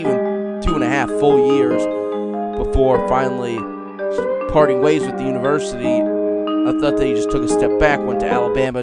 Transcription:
<<
  \new Staff \with { instrumentName = "Marimba" } { \time 7/8 \tempo 4 = 73 << { ees''16 aes8. r16 ees''16 aes'8 ees''16 aes'8 f''8. | d''16 g'8. r16 d''8. d''16 g'8 ees''8. | ees''16 aes'8. r16 ees''16 aes'8 ees''16 c''8 f''8. | } \\ { aes8 r16 ees'8 aes'8 ees'8 r16 aes8 aes'8 | g8 r16 d'8 g'8 d'8 r16 g8 g'8 | r8. ees'8 aes'8 ees'8 r16 aes8 aes'8 | } >> }
  \new Staff \with { instrumentName = "Marimba" } { \clef bass \time 7/8 r2. r8 | r2. r8 | aes2.~ aes8 | }
  \new Staff \with { instrumentName = "Nylon-string guitar" } { \time 7/8 g'4. aes'8 c''4. | b'4. c''8 g'8 f'4 | ees'2 aes'8 g'8 b'8 | }
>>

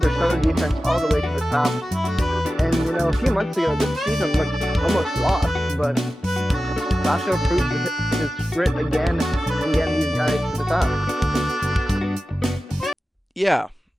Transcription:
<<
  \new Staff \with { instrumentName = "Harmonica" } { \time 4/4 \key b \minor \tempo 4 = 111 b'8 r4 e''8 d''16 b'16 a'16 b'16 a'16 fis'16 e'16 fis'16 | b'8 r2 e'16 a'16 b'16 d''8.~ | d''16 d''8 b'8 a'8. b'8 r4 b'8 | fis'8 fis'4 a'8 d'2 |
r4 fis'16 a'16 b'16 d''4. a'16 fis'8 | d'2. \tuplet 3/2 { r4 d''8 } | }
  \new Staff \with { instrumentName = "Clean electric guitar" } { \time 4/4 \key b \minor r8 <fis a d' fis'>16 r16 <fis a d' fis'>16 r4 <fis a d' fis'>16 r8 <fis a d' fis'>16 r8 <a d' fis'>16 | <e b d' g'>16 r16 <e b d' g'>16 r16 <e b d' g'>16 r4 <e b d' g'>16 r8 <e b d' g'>16 r8 <b d' g'>16 | <a d' fis'>16 r16 <a d' fis'>16 r16 <a d' fis'>16 r4 <a d' fis'>16 r8 <a d' fis'>16 r8 <d' fis'>16 | r8 <a d' fis'>16 r16 <a d' fis'>16 r4 <a d' fis'>16 r8 <a d' fis'>16 r8 <d' fis'>16 |
r8 <a d' fis'>16 r16 <a d' fis'>16 r4 <a d' fis'>16 r8 <a d' fis'>16 r8 <d' fis'>16 | <b d' fis'>16 r16 <b d' fis'>16 r16 <b d' fis'>16 r4 <b d' fis'>16 r8 <b d' fis'>16 r8 <d' fis'>16 | }
  \new Staff \with { instrumentName = "Tonewheel organ" } { \time 4/4 \key b \minor <cis' d' a'>8 <cis' d' e'>4. r2 | <d' fis' g'>8 <d' fis' a'>4. r2 | <cis' d' a'>8 <cis' d' a'>4. r2 | <cis' d' a'>8 <cis' d' a'>4. r2 |
<cis' d' a'>8 <cis' d' a'>4. r2 | <b fis' a'>8 <b fis' a'>4. r2 | }
  \new Staff \with { instrumentName = "Fingered electric bass" } { \clef bass \time 4/4 \key b \minor b,,8. e,8 r16 b,,16 r16 e,8. b,8 r16 fis,8 | e,8 r16 b,,8 r16 d,16 r16 e8 r16 d,8 r16 d,16 r16 | b,,8. e,8 r16 b,,16 r16 e,8. b,8 r16 fis,8 | b,,8 r16 fis,8 r16 a,,16 r16 b,8 r16 a,,8 r16 a,,16 r16 |
b,,8. e,8 r16 b,,16 r16 e,8. b,16 b,,8 a,,8 | g,,8 r16 d,8 r16 fis,,16 r16 g,8 r16 fis,,8 r16 fis,,16 r16 | }
  \new DrumStaff \with { instrumentName = "Drums" } \drummode { \time 4/4 <hh bd>8 hh16 bd16 <hh sn>16 bd16 hh16 hh16 <hh bd>8 hh16 hh16 <hh sn>8 hh16 hh16 | <hh bd>8 hh16 <hh bd>16 <hh sn>16 hh16 hh16 <bd sn>16 <hh bd>8 hh8 <hh sn>16 sn16 hho16 hh16 | <hh bd>8 hh16 bd16 <hh sn>8 hh16 <hh bd>16 <hh bd>8 hh16 hh16 <hh sn>8 hho16 hh16 | <hh bd>8 hh16 <hh bd>16 <hh sn>16 <hh sn>16 hh16 bd16 <hh bd>8 hh8 <hh sn>8 hho16 hh16 |
<hh bd>8 hh16 bd16 <hh sn>16 bd16 hh16 hh16 <hh bd>8 hh16 hh16 <hh sn>8 hh16 hh16 | <hh bd>8 hh16 <hh bd>16 <hh sn>16 hh16 hh16 bd16 <hh bd>8 hh8 <hh sn>8 hho16 hh16 | }
>>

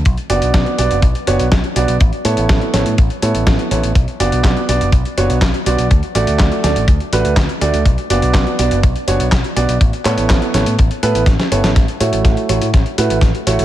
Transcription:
<<
  \new Staff \with { instrumentName = "Grand piano" } { \time 4/4 \key a \mixolydian \tempo 4 = 123 r8 <b d' fis' d''>4 <b d' fis' d''>8 r8 <b d' fis' cis''>8 r8 <b d' fis' d''>8 | r8 <b e' a' cis''>4 <b e' a' cis''>8 r8 <b e' a' cis''>4 <b e' a' cis''>8 | r8 <b d' fis' d''>4 <b d' fis' d''>8 r8 <b d' fis' cis''>8 r8 <b d' fis' d''>8 | r8 <a d' fis' d''>4 <a d' fis' d''>8 r8 <a d' fis' b'>8 r8 <a d' fis' d''>8 |
r8 <b d' fis' d''>4 <b d' fis' d''>8 r8 <b d' fis' cis''>8 r8 <b d' fis' d''>8 | r8 <b e' a' cis''>4 <b e' a' cis''>8 r8 <b e' a' b'>8 r8 <b e' a' cis''>8 | r8 <a e' fis' cis''>4 <a e' fis' cis''>8 r8 <a e' fis' b'>8 r8 <a e' fis' cis''>8 | }
  \new Staff \with { instrumentName = "Picked electric bass" } { \clef bass \time 4/4 \key a \mixolydian b,,16 r16 fis,,16 b,,16 b,,16 r16 b,,16 fis,,16 b,,16 r16 fis,,16 b,,16 b,,16 r16 b,,16 b,,16 | a,,16 r16 a,16 a,,16 a,,16 r16 a,,16 a,16 a,,16 r16 a,16 a,,16 a,,16 r16 a,,16 a,,16 | b,,16 r16 fis,,16 b,,16 b,,16 r16 b,,16 fis,,16 b,,16 r16 fis,,16 b,,16 b,,16 r16 b,,16 b,,16 | d,16 r16 a,,16 d,16 d,16 r16 d,16 a,,16 d,16 r16 a,,16 d,16 d,16 r16 d,16 d,16 |
b,,16 r16 fis,,16 b,,16 b,,16 r16 b,,16 fis,,16 b,,16 r16 fis,,16 b,,16 b,,16 r16 b,,16 b,,16 | a,,16 r16 a,16 a,,16 a,,16 r16 a,,16 a,16 a,,16 r16 a,16 a,,16 a,,16 r16 g,,16 a,,16 | a,,16 r16 a,16 a,,16 a,,16 r16 a,,16 a,16 a,,16 r16 a,16 a,,16 a,,16 r16 a,,16 a,,16 | }
  \new DrumStaff \with { instrumentName = "Drums" } \drummode { \time 4/4 <hh bd>16 hh16 hh16 hh16 <hh bd sn>16 hh16 hh16 hh16 <hh bd>16 hh16 hh16 hh16 <hh bd sn>16 hh16 hh16 hh16 | <hh bd>16 hh16 hh16 hh16 <hh bd sn>16 hh16 <hh sn>16 hh16 <hh bd>16 hh16 hh16 hh16 <hh bd sn>16 hh16 hh16 hh16 | <hh bd>16 hh16 hh16 hh16 <hc hh bd sn>16 hh16 hh16 hh16 <hh bd>16 hh16 hh16 hh16 <hc hh bd sn>16 hh16 hh16 hh16 | <hh bd>16 hh16 hh16 hh16 <hc hh bd sn>16 hh16 <hh sn>16 hh16 <hh bd>16 hh16 hh16 hh16 <hc hh bd sn>16 hh16 hh16 hh16 |
<hh bd>16 hh16 hh16 hh16 <hc hh bd sn>16 hh16 hh16 hh16 <hh bd>16 hh16 hh16 hh16 <hc hh bd sn>16 hh16 hh16 hh16 | <hh bd>16 hh16 <hc hh>16 hh16 <hc hh bd sn>16 hh16 <hh sn>16 hh16 <hh bd>16 hh16 hh16 hh16 <hh bd sn>16 <hh sn>16 hh16 <hh sn>16 | <hh bd sn>16 hh16 hh16 hh16 <hh bd sn>16 hh16 hh16 hh16 <hh bd sn>16 hh16 hh16 hh16 <hh bd sn>16 hh16 hh16 hh16 | }
>>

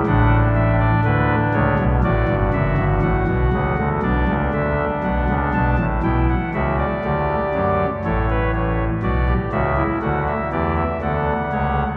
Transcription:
<<
  \new Staff \with { instrumentName = "Pipe organ" } { \time 4/4 \key d \mixolydian \tempo 4 = 60 << { fis''8 e''16 d''16 b'8 cis''8 d''8 e''8 fis''4 | d''8 e''8 fis''8 a''8 g''16 fis''16 e''16 d''4~ d''16 | cis''4 d''8 e''8 fis''16 e''16 d''16 e''16 fis''4 | } \\ { d'2 fis'2 | d'2 e'8 fis'8 g'4 | a'16 b'16 cis''8 fis'16 g'16 fis'16 e'16 fis'8 g'8 a'8 cis''8 | } >> }
  \new Staff \with { instrumentName = "Pipe organ" } { \clef bass \time 4/4 \key d \mixolydian <a,, a,>4 <d, d>8 <cis, cis>16 <b,, b,>16 <a,, a,>16 <g,, g,>16 <fis,, fis,>16 <g,, g,>16 <a,, a,>16 <b,, b,>16 <cis, cis>16 <d, d>16 | <b,, b,>16 <cis, cis>16 <d, d>8 <b,, b,>16 <cis, cis>16 <b,, b,>16 <a,, a,>16 <b,, b,>8 <cis, cis>8 <d, d>8 <fis, fis>8 | <a,, a,>4 <b,, b,>8 <cis, cis>8 <d, d>8 <e, e>8 <d, d>8 <cis, cis>8 | }
>>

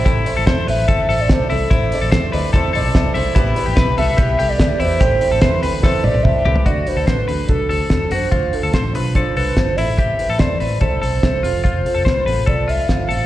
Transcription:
<<
  \new Staff \with { instrumentName = "Soft synth lead" } { \time 4/4 \key d \dorian \tempo 4 = 145 r4. e''4~ e''16 d''16 c''8 a'8~ | a'4. r2 r8 | r4. e''4~ e''16 d''16 d''8 c''8~ | c''4. r4 d''8 e''4 |
d''8 c''8 b'4 a'4 a'8 c''8~ | c''8 a'4 r4 b'8 c''8 e''8~ | e''4 d''4 c''4 c''4 | c''2 d''8 e''8 f''4 | }
  \new Staff \with { instrumentName = "Clean electric guitar" } { \time 4/4 \key d \dorian e'8. a'16 c''8 b'8 a'8 a'4 e'8 | e'8. a'16 c''8 b'8 a'8 a'4 e'8 | e'8. g'16 b'8 a'8 g'8 g'4 e'8 | g'8. a'16 c''8 b'8 a'8 g'4 g'8 |
fis'8. a'16 c''8 b'8 a'8 a'4 fis'8 | f'8. a'16 c''8 b'8 a'8 a'4 e'8 | g'8. a'16 c''8 b'8 a'8 a'4 f'8 | f'8. a'16 c''8 b'8 a'8 f'4 a'8 | }
  \new Staff \with { instrumentName = "Upright piano" } { \time 4/4 \key d \dorian <c' e' a' c''>8 <c' e' a' c''>8 <c' e' a' c''>8 <c' e' a' c''>8 <c' e' a' c''>8 <c' e' a' c''>8 <c' e' a' d''>8 <c' e' a' c''>8 | <c' e' a' c''>8 <c' e' a' d''>8 <c' e' a' c''>8 <c' e' a' d''>8 <c' e' a' c''>8 <c' e' a' d''>8 <c' e' a' d''>8 <c' e' a' c''>8 | <b e' g' b'>8 <b e' g' b'>8 <b e' g' b'>8 <b e' g' b'>8 <b e' g' b'>8 <b e' g' a'>8 <b e' g' a'>8 <b e' g' d''>8 | <c' e' a' c''>8 <c' e' a' c''>8 <c' e' a' b'>8 <c' e' a' b'>8 <c' e' a' c''>8 <c' e' a' d''>8 <c' e' a' c'' a''>8 <c' e' a' b' e''>8 |
<d' fis' a'>8 <d' fis' b'>8 <d' fis' a'>8 <d' fis' a'>8 <d' fis' a'>8 <d' fis' c''>8 <d' fis' c''>8 <d' fis' a'>8 | <d' f' c''>8 <d' f' c''>8 <d' f'>8 <d' f' c''>8 <d' f' c''>8 <d' f' b'>8 <d' f' c''>8 <c' e' a'>8~ | <c' e' a'>8 <c' e' b'>8 <c' e' a'>8 <c' e' c''>8 <c' e' a'>8 <c' e' a'>8 <c' e' a'>8 <c' f' a'>8~ | <c' f' a'>8 <c' f' a'>8 <c' f' b'>8 <c' f' a'>8 <c' f' a'>8 <c' f' a'>8 <c' f' a'>8 <c' f' c''>8 | }
  \new Staff \with { instrumentName = "Fingered electric bass" } { \clef bass \time 4/4 \key d \dorian a,,8 r16 a,,16 e,8 a,,8 g,,8 a,,8 b,,8 c,8 | a,,8 r16 a,,16 e,8 d,8 e,8 b,,8 c,8 c,8 | a,,8 r16 a,,16 b,,8 c,8 b,,8 c,8 d,8 e,8 | a,,8 r16 a,,16 e,8 d,8 e,8 b,,8 c,8 c,8 |
d,8 r16 d,16 a,,8 d,8 c,8 d,8 e,8 fis,8 | d,8 r16 d,16 a,,8 b,,4 c,8 g,,8 a,,8~ | a,,8 r16 a,,16 e,8 a,,8 c,8 b,,8 c,8 f,,8 | f,,8 r16 f,,16 c,8 a,,8 b,,8 c,8 g,,8 a,,8 | }
  \new DrumStaff \with { instrumentName = "Drums" } \drummode { \time 4/4 <hhp bd cymr>8 hho8 <hhp bd cymr sn>8 hho8 <hhp bd cymr>8 hho8 <hhp bd cymr sn>8 hho8 | <hhp bd cymr>8 hho8 <hhp bd cymr sn>8 hho8 <hhp bd cymr>8 hho8 <hhp bd cymr sn>8 hho8 | <hhp bd cymr>8 hho8 <hhp bd cymr sn>8 hho8 <hhp bd cymr>8 hho8 <hhp bd cymr sn>8 hho8 | <hhp bd cymr>8 hho8 <hhp bd cymr sn>8 hho8 <bd sn>8 tommh16 tommh16 <bd toml>8 tomfh16 tomfh16 |
<hh bd>8 hho8 <hh bd sn>8 hho8 <hh bd>8 hho8 <hh bd sn>8 hho8 | <hh bd>8 hho8 <hh bd sn>8 hho8 <hh bd>8 hho8 <bd sn>8 hho8 | <hh bd>8 hho8 <hh bd sn>8 hho8 <hh bd>8 hho8 <hh bd sn>8 hho8 | <hh bd>8 hho8 <hh bd sn>8 hho8 <hh bd>8 hho8 <hh bd sn>8 hho8 | }
>>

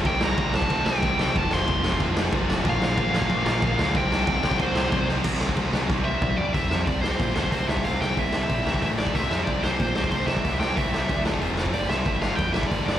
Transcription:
<<
  \new Staff \with { instrumentName = "Lead electric guitar" } { \time 4/4 \key c \mixolydian \tempo 4 = 185 g''8 bes''4 a''4 g''4 g''8 | a''8 c'''2 r4. | f''8 f''4 f''2~ f''8 | g''4 g''4 c''4. r8 |
r2 r8 e''4 d''8 | e''8 e''8 d''8 c''4 c''8 c''8 e''8 | f''8 g''8 e''4. e''8 e''8 d''8 | e''8 e''8 d''8 c''8 c''8 c''8 c''8 e''8~ |
e''8 g''8 e''4. r4. | d''8 e''4 f''8 g''8 e''8 d''8 d''8 | }
  \new Staff \with { instrumentName = "Distorted electric guitar" } { \time 4/4 \key c \mixolydian <c e g c' e'>2~ <c e g c' e'>8 <c e g c' e'>8 <c e g c' e'>4 | <f a c' f'>2~ <f a c' f'>8 <f a c' f'>8 <f a c' f'>4 | <bes, d f bes f'>2~ <bes, d f bes f'>8 <bes, d f bes f'>8 <bes, d f bes f'>4 | <c g c' e'>2~ <c g c' e'>8 <c g c' e'>8 <c g c' e'>4 |
<c g c' e'>2 <c g c' e'>2 | <c g c' e'>4. <c g c' e'>2~ <c g c' e'>8 | <c g c' e'>4. <c g c' e'>4. <a, e a e'>4 | <c g c' e' g'>4. <c g c' e' g'>2~ <c g c' e' g'>8 |
<c g c' e' g'>4. <c g c' e' g'>8 <d a d' a'>4 <f c' f' c''>4 | <g b d' g' b'>4. <g b d' g' b'>2~ <g b d' g' b'>8 | }
  \new Staff \with { instrumentName = "Distorted electric guitar" } { \clef bass \time 4/4 \key c \mixolydian <c g c'>8 <c g c'>8 <c g c'>8 <c g c'>8 <c g c'>8 <c g c'>8 <c g c'>8 <c g c'>8 | <f, c f>8 <f, c f>8 <f, c f>8 <f, c f>8 <f, c f>8 <f, c f>8 <f, c f>8 <f, c f>8 | <bes, f bes>8 <bes, f bes>8 <bes, f bes>8 <bes, f bes>8 <bes, f bes>8 <bes, f bes>8 <bes, f bes>8 <bes, f bes>8 | <c g c'>8 <c g c'>8 <c g c'>8 <c g c'>8 <c g c'>8 <c g c'>8 <c g c'>8 <c g c'>8 |
<c g c'>8 <c g c'>8 <c g c'>8 <c g c'>8 <c g c'>8 <c g c'>8 <c g c'>8 <c g c'>8 | <c g c'>8 <c g c'>8 <c g c'>8 <c g c'>8 <c g c'>8 <c g c'>8 <c g c'>8 <c g c'>8 | <c g c'>8 <c g c'>8 <c g c'>8 <c g c'>8 <c g c'>8 <c g c'>8 <a, e a>8 <a, e a>8 | <c g c'>8 <c g c'>8 <c g c'>8 <c g c'>8 <c g c'>8 <c g c'>8 <c g c'>8 <c g c'>8 |
<c g c'>8 <c g c'>8 <c g c'>8 <c g c'>8 <d a d'>8 <d a d'>8 <f, c f>8 <f, c f>8 | <g, d g>8 <g, d g>8 <g, d g>8 <g, d g>8 <g, d g>8 <g, d g>8 <g, d g>8 <g, d g>8 | }
  \new Staff \with { instrumentName = "Picked electric bass" } { \clef bass \time 4/4 \key c \mixolydian c,8 c,8 c,8 c,8 c,8 c,8 c,8 c,8 | f,,8 f,,8 f,,8 f,,8 f,,8 f,,8 f,,8 f,,8 | bes,,8 bes,,8 bes,,8 bes,,8 bes,,8 bes,,8 bes,,8 d,8 | c,8 c,8 c,8 c,8 c,8 c,8 c,8 c,8 |
c,8 c,8 c,8 c,8 c,4 c,8 c,8 | c,8 f,8 c,4 bes,8 c,8 c,8 c,8 | c,8 c,8 c,8 c,8 bes,,8 c,8 a,,4 | c,8 f,8 c,4 bes,8 c,8 c,8 c,8 |
c,8 c,8 c,8 c,8 d,8 d,8 f,,4 | g,,8 c,8 g,,4 f,8 g,,8 g,,8 g,,8 | }
  \new DrumStaff \with { instrumentName = "Drums" } \drummode { \time 4/4 <cymc bd>8 sn8 <cymc bd>8 sn16 bd16 <cymc bd>8 sn8 <cymc bd>8 sn8 | <cymc bd>8 sn8 <cymc bd>8 sn16 bd16 <cymc bd>8 sn8 <cymc bd>8 sn8 | <cymc bd>8 sn8 <cymc bd>8 sn16 bd16 <cymc bd>8 sn8 <cymc bd>8 sn8 | <cymc bd>8 sn8 <cymc bd>8 sn16 bd16 <cymc bd>8 sn8 <cymc bd>8 sn8 |
<cymc bd>8 sn16 bd16 <bd cymr>8 sn8 <bd sn>4 <bd toml>8 tomfh8 | <hho bd>8 sn8 <hho bd>8 sn8 <hho bd>8 sn16 bd16 <hho bd>8 sn16 bd16 | <hho bd>8 sn8 <hho bd>8 sn8 <hho bd>8 sn16 bd16 <hho bd>8 sn16 bd16 | <hho bd>8 sn8 <hho bd>8 sn8 <hho bd>8 sn16 bd16 <hho bd>8 sn16 bd16 |
<hho bd>8 sn8 <hho bd>8 sn8 <hho bd>8 sn16 bd16 <hho bd>8 sn16 bd16 | <hho bd>8 sn8 <hho bd>8 sn8 <hho bd>8 sn16 bd16 <hho bd>8 sn8 | }
>>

